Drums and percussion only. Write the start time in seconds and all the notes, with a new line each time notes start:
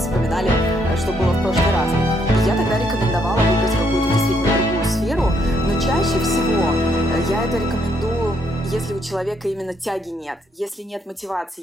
0.13 taiko mid
0.49 taiko
1.21 taiko mid
1.57 taiko
1.93 taiko rim
2.29 taiko
2.65 taiko mid
3.02 taiko mid
3.38 taiko
4.10 taiko mid
4.46 taiko
4.83 taiko rim
5.18 taiko